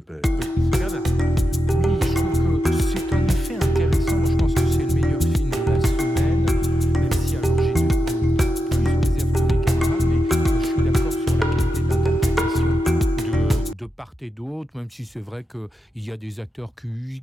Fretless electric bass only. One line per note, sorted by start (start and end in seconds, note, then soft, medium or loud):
0.56 0.68 E1 medium
1.05 1.45 E1 medium
1.52 1.92 E1 medium
2.01 2.22 E1 medium
2.33 2.54 E1 medium
2.65 2.75 E2 medium
3.11 3.23 E1 medium
3.61 4.00 E1 medium
4.08 4.48 E1 medium
4.56 4.77 E1 medium
4.89 5.09 E1 medium
5.20 5.30 E2 medium
5.66 5.78 E1 medium
6.15 6.55 E1 medium
6.62 7.03 E1 medium
7.11 7.33 E1 medium
7.43 7.64 E1 medium
7.75 7.85 E2 medium
8.21 8.34 E1 medium
8.71 9.10 E1 medium
9.18 9.58 E1 medium
9.67 9.88 E1 medium
9.99 10.20 E1 medium
10.31 10.41 E2 medium
10.77 10.89 E1 medium
11.27 11.66 E1 medium
11.74 12.14 E1 medium
12.23 12.44 E1 medium
12.55 12.76 E1 medium
12.86 12.96 E2 medium
13.33 13.45 E1 medium